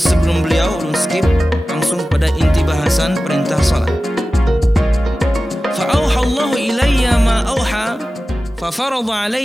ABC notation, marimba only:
X:1
M:4/4
L:1/16
Q:"Swing 16ths" 1/4=102
K:Ebdor
V:1 name="Marimba"
e z2 d z2 e d B3 z d3 z | e z2 d z2 e d G z A z3 B z | e z2 d z2 e d B3 z d3 z | e z2 c z2 e c G z A z3 B z |]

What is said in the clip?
sebelum beliau ulun skip langsung kepada inti bahasan perintah salat. Ma fa